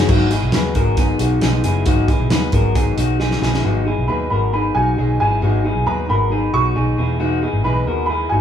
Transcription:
Already playing: F#4 G#4 B4 C#5
0.08 G#1 G#2 D#3 F#3 B3 D#4 F#4 G#4, kick, crash
0.30 F#3 B3 D#4 E4 G#4, closed hi-hat
0.42 B1
0.52 D#2 F#3 B3 D#4 G#4 B4, snare, closed hi-hat
0.75 G#1 F#3 B3 D#4 F#4 G#4 A#4, kick, closed hi-hat
0.97 G#2 D#3 F#3 B3 D#4 G#4, kick, closed hi-hat
1.19 B1 F#3 B3 D#4 F#4 G#4, closed hi-hat
1.41 B1 F#3 B3 D#4 G#4, snare, closed hi-hat
1.64 F#1 F#3 B3 D#4 E4 G#4, closed hi-hat
1.86 G#1 G#2 D#3 F#3 B3 D#4 F#4 G#4, kick, closed hi-hat
2.08 F#3 B3 D#4 E4 G#4, kick, closed hi-hat
2.20 B1
2.30 D#2 F#3 B3 D#4 G#4 B4, snare, closed hi-hat
2.52 G#1 F#3 B3 D#4 F#4 G#4 A#4, kick, closed hi-hat
2.75 G#2 D#3 F#3 B3 D#4 G#4, kick, closed hi-hat
2.97 B1 F#3 B3 D#4 F#4 G#4, closed hi-hat
3.19 F#3 B3 D#4 G#4, snare
3.31 snare
3.41 B1 F#3 B3 D#4 E4 G#4, snare
3.54 snare
3.64 G#1 G#2 D#3 F#3 B3 D#4 F#4 G#4
3.86 F#3 B3 D#4 E4 G#4
3.98 B1
4.08 D#2 G#2 D#3 F#3 B3 D#4 G#4 B4 B5
4.30 G#1 F#3 B3 D#4 F#4 G#4 A#4 B5
4.52 F#3 B3 D#4 G#4 B5
4.75 B1 F#3 B3 D#4 F#4 G#4 G#5
4.98 B1 G#2 D#3 F#3 B3 D#4 G#4
5.19 G#1 F#3 B3 D#4 E4 G#4 G#5
5.41 G#1 G#2 D#3 F#3 B3 D#4 F#4 G#4
5.63 F#3 B3 D#4 E4 G#4
5.76 B1
5.85 D#2 G#2 D#3 F#3 B3 D#4 G#4 B4 A#5
6.08 G#1 F#3 B3 D#4 F#4 G#4 A#4 B5
6.29 F#3 B3 D#4 G#4
6.53 B1 F#3 B3 D#4 F#4 G#4 C#6
6.75 B1 G#2 D#3 F#3 B3 D#4 G#4
6.97 E1 B3 D#4 E4 G#4
7.19 E3 G#3 B3 D#4 F#4 G#4
7.42 B3 D#4 E4 G#4
7.53 G#1
7.64 B1 E3 G#3 B3 D#4 G#4 B4 B5
7.86 D#2 B3 D#4 F#4 G#4 A#4
8.06 G#3 B3 D#4 B5
8.11 E4 G#4
8.29 G#1 B3 D#4 F#4 G#4 G#5

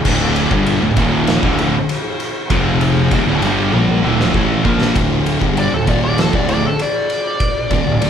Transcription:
0.05 D1 D2 A2 D3, kick, crash
0.36 ride
0.51 G1 G2 D3 G3, kick
0.66 ride
0.82 D1 D2 A2
0.96 D#1 D#2 A#2 D#3, kick, ride
1.27 snare, ride
1.43 D1 D2 A2 D3, kick
1.59 ride
1.89 ride
2.20 ride
2.50 F1 F2 C3 F3, kick, ride
2.81 ride
3.11 D#1 D#2 A#2, kick, ride
3.26 D1 D2 A2
3.42 G1 G2 D3 G3, ride
3.72 A#1 A#2 F3 A#3, high tom
3.88 high tom
4.02 D1 D2 A2 D3
4.20 snare
4.33 A1 A2 E3 A3, kick
4.64 A#1 A#2 F3 A#3, kick
4.81 snare
4.95 D1 D2 A2 D3, kick, ride
5.26 ride
5.40 G1 G2 D3 G3, kick
5.57 D5, ride
5.71 D1 D2 A2 A4
5.86 D#1 D#2 A#2 D#3 D5, kick, ride
6.05 D5
6.18 A4, snare, ride
6.33 D1 D2 A2 D3 D5, kick
6.49 D5, ride
6.66 A4
6.79 D5, ride
7.10 D5, ride
7.40 kick, ride
7.70 D#1 D#2 A#2, kick, ride
7.86 D1 D2 A2
8.01 D1 D2 A2, ride

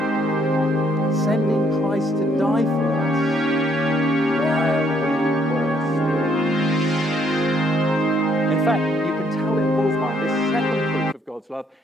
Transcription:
Already playing: D#3 G#3 C4 G4 C5
2.22 A#3 C#4 G4 C#5
5.80 D#3 G#3 C4 F4 C5
7.59 D#4
9.38 D#3 G#3 C4 G4 C5

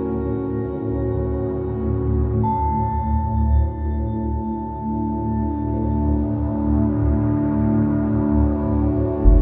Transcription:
Already playing: D2 A2 C#4 F#4 A#4 A5
2.43 D2 A2 A5
2.47 A3
3.28 D4
6.24 F#4
9.24 concert bass drum

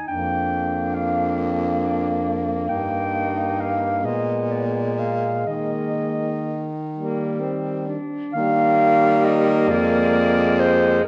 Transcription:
0.08 F2 A#3 D4 G5
0.94 F5
2.69 G2 D#4 G5
3.60 F5
4.04 A#2 G#3 B3 D#5
4.51 D5
4.99 F5
5.47 D#3 A#3 D#5
6.92 G3 A#3
7.40 C4
7.88 D4
8.33 D#3 G3 A#3 F5
9.25 D#5
9.69 F2 G#3 D5
10.60 C5
11.03 G2 D#4 A#4

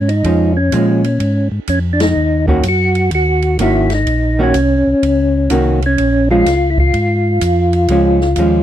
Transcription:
Already playing: G#2
0.08 D#4, ride
0.24 F2 F3 G#3 C#4, kick, ride
0.57 C#4
0.72 A#2 F3 G#3 C#4, kick, hi-hat pedal, ride
1.04 ride
1.20 G#2, kick, ride
1.52 G#2
1.67 F2 C#4, kick, hi-hat pedal, ride
1.93 D4
2.00 D#4, snare, ride
2.16 D#2
2.47 D#3 A#3 C#4 F#4, kick
2.63 F#2, kick, hi-hat pedal, ride
2.69 F#4
2.95 ride
3.11 D#2 F#4, kick, ride
3.42 ride
3.59 G#1 D#3 A#3 C#4 E4 F#4, kick, hi-hat pedal, ride
3.90 snare, ride
3.95 D#4
4.07 A#1, kick, ride
4.39 D#3 A#3 C#4 F#4
4.54 C2, kick, hi-hat pedal, ride
4.87 C2
5.03 C#2, kick, ride
5.50 C2 D#3 A#3 C#4 F#4, kick, hi-hat pedal, ride
5.82 C#4, ride
5.98 A#1, kick, ride
6.31 F3 G#3 C#4 F4
6.46 C#2, kick, snare, hi-hat pedal, ride
6.70 E4
6.78 F4, kick
6.93 G#2, kick, ride
7.41 F2, kick, hi-hat pedal, ride
7.73 ride
7.88 C#2 F3 G#3 C#4, kick, ride
8.21 snare
8.36 D#2 F3 G#3 C#4, kick, hi-hat pedal, ride

